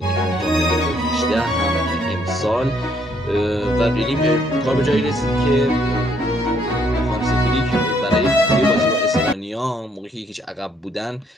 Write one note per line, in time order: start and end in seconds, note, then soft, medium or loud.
0.00 0.33 F#2 medium
0.00 0.29 G#3 medium
0.00 0.94 C#5 medium
0.00 0.28 G#5 medium
0.16 0.28 F#4 medium
0.16 0.28 A#4 medium
0.29 0.42 F#3 medium
0.29 0.43 F#5 medium
0.42 0.85 E2 medium
0.42 0.80 D#4 medium
0.42 0.81 D#6 loud
0.68 0.80 F#4 medium
0.68 0.81 A#4 medium
0.81 0.94 C#4 medium
0.81 0.95 C#6 medium
0.94 1.38 D#2 medium
0.94 1.34 B3 medium
0.94 1.46 D#5 medium
0.94 1.33 B5 medium
1.21 1.33 F#4 medium
1.21 1.33 B4 medium
1.33 1.39 A#3 medium
1.33 1.47 A#5 medium
1.46 1.91 E2 medium
1.46 1.86 C#4 medium
1.46 2.51 C#5 medium
1.46 1.86 C#6 medium
1.74 1.86 E4 medium
1.74 1.86 B4 medium
1.87 2.00 B3 medium
1.87 1.92 B5 medium
2.00 2.45 F#2 medium
2.00 2.08 A#3 medium
2.00 2.09 A#5 medium
2.27 2.40 F#3 medium
2.27 2.40 E4 soft
2.27 2.39 F#4 soft
2.27 2.32 F#5 medium
2.40 2.54 C#3 soft
2.40 2.46 C#5 medium
2.53 2.99 B1 medium
2.53 3.33 B2 soft
2.53 3.32 B4 medium
2.53 3.33 D#5 medium
2.82 2.94 D#4 soft
2.82 2.94 F#4 soft
3.08 3.52 F#1 soft
3.34 3.47 D#4 soft
3.34 3.47 F#4 soft
3.60 3.97 B1 medium
3.60 3.97 B2 medium
3.60 3.97 B3 medium
3.60 3.97 B4 medium
3.99 4.13 C#3 medium
3.99 4.12 C#4 medium
3.99 4.05 C#5 medium
3.99 4.13 C#5 medium
4.12 4.52 D#2 medium
4.12 4.52 D#3 medium
4.12 4.51 D#4 medium
4.12 4.51 D#5 medium
4.51 4.58 C#3 medium
4.51 4.57 C#4 medium
4.51 4.57 C#5 medium
4.51 4.64 C#5 medium
4.64 4.90 B1 medium
4.64 4.91 B2 medium
4.64 4.72 B3 medium
4.64 4.91 B4 medium
4.64 4.90 B4 medium
4.90 5.04 A1 medium
4.90 5.04 A2 medium
4.90 4.96 A3 medium
4.90 5.03 A4 medium
4.90 5.04 A4 medium
5.03 5.16 G#2 medium
5.03 5.16 G#3 medium
5.03 5.09 G#4 medium
5.03 5.17 G#4 medium
5.15 5.66 B1 medium
5.15 5.67 B2 medium
5.15 5.66 B3 medium
5.15 5.67 B4 medium
5.15 5.68 B4 medium
5.67 6.13 B1 medium
5.67 6.13 B2 medium
5.67 5.75 B3 medium
5.67 5.75 D#4 medium
5.67 6.05 F#4 medium
5.67 5.76 F#5 medium
5.93 6.01 B3 medium
5.93 6.01 D#4 medium
5.93 6.02 F#5 soft
6.08 6.20 G#4 medium
6.19 6.64 A#1 medium
6.19 6.64 A#2 medium
6.19 6.27 C#4 medium
6.19 6.27 E4 medium
6.19 6.56 A#4 medium
6.19 6.27 F#5 medium
6.44 6.52 C#4 medium
6.44 6.52 E4 medium
6.44 6.53 F#5 medium
6.58 6.70 G#4 medium
6.68 7.15 B1 medium
6.68 7.15 B2 medium
6.68 6.78 B3 medium
6.68 6.78 D#4 medium
6.68 6.95 F#4 medium
6.68 6.78 F#5 medium
6.94 7.04 B3 medium
6.94 7.04 D#4 medium
6.94 6.99 E4 medium
6.94 7.03 F#5 medium
7.08 7.20 D#4 medium
7.20 7.67 B1 medium
7.20 7.66 B2 medium
7.20 7.29 B3 medium
7.20 7.29 D#4 medium
7.20 7.71 F#4 loud
7.20 7.28 F#5 medium
7.45 7.55 B3 medium
7.45 7.55 D#4 medium
7.45 7.53 F#5 medium
7.71 7.78 D#2 medium
7.71 7.78 F#3 medium
7.71 7.78 B3 loud
7.71 7.77 B4 medium
7.71 8.10 B4 loud
8.11 8.16 D#2 medium
8.11 8.16 F#3 medium
8.11 8.16 B3 medium
8.11 8.16 B4 medium
8.11 8.16 D#5 medium
8.24 8.29 C#2 medium
8.24 8.29 C#4 medium
8.24 8.61 E5 loud
8.24 8.30 E5 medium
8.49 8.55 C#2 medium
8.49 8.55 A#3 medium
8.49 8.55 C#4 medium
8.49 8.55 C#5 medium
8.62 8.68 C#2 medium
8.62 8.67 C#4 medium
8.62 8.75 D#5 loud
8.62 8.69 E5 medium
8.75 8.81 D#2 medium
8.75 8.81 B3 medium
8.75 9.14 D#5 loud
8.75 8.81 D#5 loud
9.14 9.20 D#2 medium
9.14 9.20 B3 medium
9.14 9.20 D#5 medium
9.14 9.27 E5 loud
9.27 9.33 E1 medium
9.27 9.33 E2 medium
9.27 9.33 C#4 medium
9.27 9.33 F#5 loud
9.27 9.33 G#5 medium